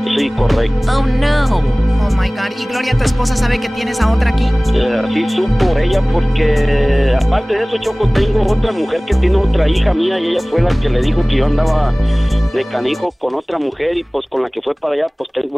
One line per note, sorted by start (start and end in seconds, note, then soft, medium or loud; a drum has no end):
0.00 13.06 A2 medium
0.00 13.06 A3 medium
0.00 13.06 C4 medium
0.00 13.06 B4 medium
0.00 10.04 G5 medium
0.18 shaker medium
0.37 0.80 E1 loud
0.37 mid tom medium
0.50 kick loud
0.50 snare medium
0.82 1.75 E1 loud
0.82 shaker medium
1.46 shaker medium
1.78 2.06 A1 loud
2.09 2.26 A1 medium
2.09 shaker medium
2.74 shaker medium
2.92 3.05 E1 loud
2.92 mid tom medium
3.05 3.34 E1 medium
3.05 kick loud
3.05 snare medium
3.37 3.54 E1 loud
3.37 shaker medium
4.01 4.30 C2 medium
4.01 shaker medium
4.33 4.62 A1 loud
4.65 4.81 A1 medium
4.65 shaker medium
5.29 shaker medium
5.48 5.90 E1 loud
5.48 mid tom medium
5.61 kick loud
5.61 snare medium
5.92 6.86 E1 loud
5.92 shaker medium
6.57 shaker medium
6.88 7.17 A1 loud
7.20 7.37 A1 loud
7.20 shaker medium
7.84 shaker medium
8.03 8.16 E1 loud
8.03 mid tom medium
8.16 8.45 E1 medium
8.16 kick loud
8.16 snare medium
8.48 8.64 E1 medium
8.48 shaker medium
9.12 9.40 C2 loud
9.12 shaker medium
9.44 9.72 A1 loud
9.75 9.92 A1 medium
9.75 shaker medium
10.00 13.06 D5 medium
10.39 shaker soft
10.58 11.00 E1 loud
10.58 mid tom medium
10.71 kick loud
10.71 snare medium
11.03 11.96 E1 loud
11.03 shaker soft
11.67 shaker medium
11.99 12.28 A1 loud
12.30 12.47 A1 loud
12.30 shaker medium
12.94 shaker medium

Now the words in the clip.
Sí, correcto. Oh, no. Oh, my God. ¿Y Gloria, tu esposa, sabe que tienes a otra aquí? Eh, sí supo ella porque aparte de eso, Choco, tengo otra mujer que tiene otra hija mía y ella fue la que le dijo que yo andaba de canijo con otra mujer y pues con la que fue para allá, pues tengo